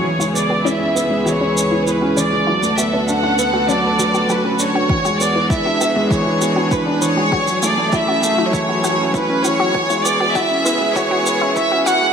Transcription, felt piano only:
\new Staff \with { instrumentName = "Felt piano" } { \time 4/4 \key cis \phrygian \tempo 4 = 99 e16 gis16 b16 b16 e'16 cis'16 b16 gis16 e16 gis16 b16 cis'16 e'16 cis'16 e16 gis16 | fis16 a16 b16 b16 d'16 cis'16 b16 a16 fis16 a16 fis16 b16 fis16 cis'16 d'16 d'16 | e16 gis16 b16 b16 e'16 d'16 b16 gis16 e16 gis16 b16 d'16 e'16 d'16 e16 gis16 | e16 fis16 a16 a16 e'16 cis'16 a16 fis16 e16 fis16 a16 cis'16 e'16 cis'16 e16 fis16 |
e16 gis16 b16 b16 e'16 cis'16 b16 gis16 e16 gis16 b16 cis'16 e'16 cis'16 e16 gis16 | }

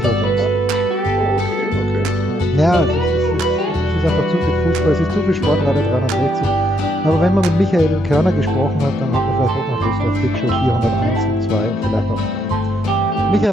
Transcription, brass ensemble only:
\new Staff \with { instrumentName = "Brass ensemble" } { \time 4/4 \key a \dorian \tempo 4 = 89 << { <a a'>1 | <g fis'>1 | <b g'>1 | r1 |
r1 | } \\ { <g b>1 | <e d'>1~ | <e d'>1 | r1 |
r1 | } >> }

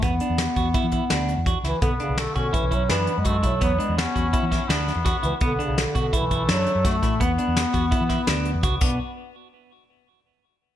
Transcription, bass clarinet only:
\new Staff \with { instrumentName = "Bass clarinet" } { \clef bass \time 5/4 \key e \mixolydian \tempo 4 = 167 b1 r8 e8 | d8 cis8 d8 d8 e8 fis8 e8. gis8. fis8 | fis8 gis8 b2 r4. e8 | d8 cis8 d8 d8 e4 fis4 a4 |
b1 r8 b8 | r1 r4 | }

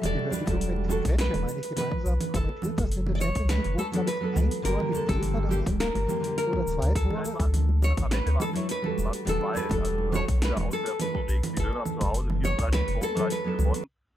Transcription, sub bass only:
\new Staff \with { instrumentName = "Sub bass" } { \clef bass \time 4/4 \key e \dorian \tempo 4 = 104 e,,16 r8 e,,4 b,,8 e,,16 r4 b,,16 r16 | fis,,16 r8 fis,,4 cis,8 fis,,16 r4 cis,16 r16 | g,,16 r8 g,,4 d,,8 g,,16 r4 d,,16 d,16 | d,16 r8 d,4 a,,8 d,16 r4 e,,16 r16 |
e,,16 r8 e,,4 b,,8 e,,16 r4 b,,16 r16 | fis,,16 r8 fis,,4 cis,8 fis,,16 r4 cis,16 r16 | }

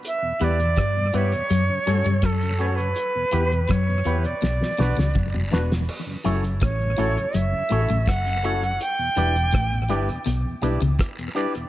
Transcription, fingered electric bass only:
\new Staff \with { instrumentName = "Fingered electric bass" } { \clef bass \time 4/4 \key e \dorian \tempo 4 = 82 r8 e,8 g,8 g,16 r16 fis,16 r16 g,16 g,16 fis,4 | r8 e,8 fis,8 e,16 r16 b,,16 r16 b,,16 cis,16 fis,,8 e,,8 | r8 fis,,8 a,,8 a,,16 r16 fis,,16 r16 a,,16 a,,16 fis,,4 | r8 e,,8 a,,8 g,,16 r16 b,,16 r16 b,,16 cis,16 r4 | }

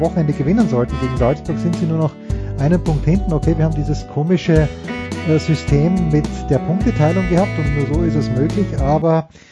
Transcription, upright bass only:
\new Staff \with { instrumentName = "Upright bass" } { \clef bass \time 4/4 \key e \minor \tempo 4 = 106 d,8. c,8. d,4 a,,4 r8 | g,,8. g,,16 g,,4 g,,4 r4 | e,8. fis,8. e,4 b,,4 r8 | a,,8. a,,16 a,,4 a,,4. d,8 | }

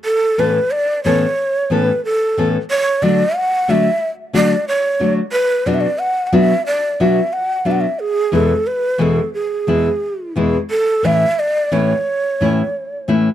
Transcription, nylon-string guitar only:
\new Staff \with { instrumentName = "Nylon-string guitar" } { \time 4/4 \key a \major \tempo 4 = 90 r8 <a, e b cis' a'>8 r8 <a, e b cis' a'>8 r8 <a, e b cis' a'>8 r8 <a, e b cis' a'>8 | r8 <d fis a d' fis'>8 r8 <d fis a d' fis'>8 r8 <d fis a d' fis'>8 r8 <d fis a d' fis'>8 | r8 <b, fis b d' fis'>8 r8 <b, fis b d' fis'>8 r8 <b, fis b d' fis'>8 r8 <b, fis b d' fis'>8 | r8 <e, b, e gis b e'>8 r8 <e, b, e gis b e'>8 r8 <e, b, e gis b e'>8 r8 <e, b, e gis b e'>8 |
r8 <a, e a cis' e'>8 r8 <a, e a cis' e'>8 r8 <a, e a cis' e'>8 r8 <a, e a cis' e'>8 | }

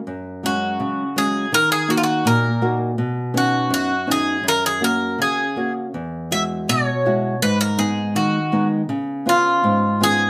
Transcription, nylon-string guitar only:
\new Staff \with { instrumentName = "Nylon-string guitar" } { \time 2/4 \key fis \major \tempo 4 = 82 fis,8 <fis gis cis'>8 cis8 <fis gis cis'>8 | dis8 <ais dis' fis'>8 ais,8 <ais dis' fis'>8 | b,8 <b cis' dis'>8 fis,8 <b cis' dis'>8 | fis,8 <ais cis' fis'>8 cis8 <ais cis' fis'>8 |
e,8 <gis e' fis'>8 b,8 <gis e' fis'>8 | gis,8 <gis b dis'>8 dis8 <gis b dis'>8 | cis8 <b cis' eis'>8 gis,8 <b cis' eis'>8 | }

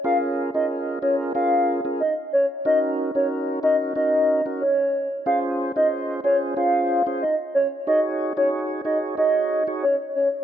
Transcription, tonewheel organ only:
\new Staff \with { instrumentName = "Tonewheel organ" } { \time 4/4 \key ees \dorian \tempo 4 = 92 <des' f' aes' bes'>8. <des' f' aes' bes'>8. <des' f' aes' bes'>8 <des' f' aes' bes'>8. <des' f' aes' bes'>16 r4 | <des' ees' ges' bes'>8. <des' ees' ges' bes'>8. <des' ees' ges' bes'>8 <des' ees' ges' bes'>8. <des' ees' ges' bes'>16 r4 | <des' f' aes' c''>8. <des' f' aes' c''>8. <des' f' aes' c''>8 <des' f' aes' c''>8. <des' f' aes' c''>16 r4 | <ees' ges' aes' des''>8. <ees' ges' aes' des''>8. <ees' ges' aes' des''>8 <ees' ges' aes' des''>8. <ees' ges' aes' des''>16 r4 | }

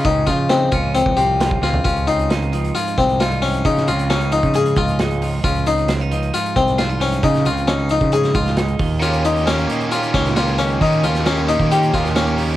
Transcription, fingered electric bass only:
\new Staff \with { instrumentName = "Fingered electric bass" } { \clef bass \time 4/4 \key des \lydian \tempo 4 = 134 des,8 des4 des,8. des,16 c,4 des,8 | des,2 r8 c,4. | des8 des,4~ des,16 des8. des,4. | des,2 r8 c,4. |
des8 des,4~ des,16 des8. des,4 ees,8~ | ees,4. r4 des,4. | ees8 ees,4~ ees,16 ees8. ees,4. | }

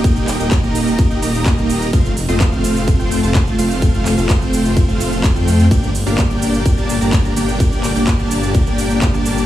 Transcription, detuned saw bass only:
\new Staff \with { instrumentName = "Detuned saw bass" } { \clef bass \time 4/4 \key f \mixolydian \tempo 4 = 127 ees,,8. ees,,8 ees,,4 ees,,16 ees,,4. | f,,8. f,,8 f,,4 f,,8 f,,8. f,,8~ | f,,8. f,,8 f,,4 f,,4 f,8. | g,,8. g,,8 g,,4 g,,8 g,,8. g,,8~ |
g,,8. g,,8 g,,4 g,,4 g,,8. | }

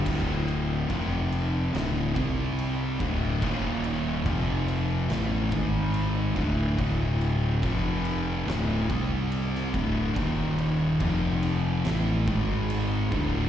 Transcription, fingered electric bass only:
\new Staff \with { instrumentName = "Fingered electric bass" } { \clef bass \time 4/4 \key f \lydian \tempo 4 = 71 d,,4 f,,4 d,,8 c,4 d,,8 | ees,,4 f,,4 a,,8 gis,,4 d,,8 | d,,4 f,,4 d,,8 c,4 d,,8 | ees,,4 f,,4 a,,8 gis,,4 d,,8 | }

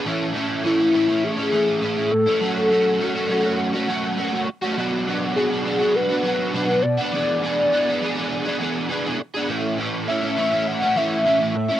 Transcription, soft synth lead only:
\new Staff \with { instrumentName = "Soft synth lead" } { \time 4/4 \key a \major \tempo 4 = 102 r4 e'4 gis'4. a'8 | a'2 r2 | r4 gis'4 b'4. d''8 | d''2 r2 |
r4 e''4 fis''8 e''4 e''8 | }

